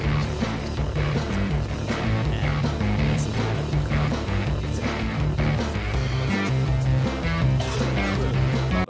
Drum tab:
CC |----------------|----------------|----------------|----------------|
HH |o-o-o-o-o-o-o-o-|o-o-o-o-o-o-o-o-|o-o-o-o-o-o-o-o-|o-o-o-o-o-o-o-o-|
SD |----o-------o---|----o-------o-o-|----o-------o-o-|----o-------o---|
BD |o-------o-o---o-|o-----o-o-o---o-|o-------o-o---o-|o-----o-o-o---o-|

CC |x---------------|----------------|
HH |--o-o-o-o-o-o-o-|o-o-o-o-o-o-o-o-|
SD |----o------oo-o-|----o------oo---|
BD |o-------o-o---o-|o-----o-o-o---o-|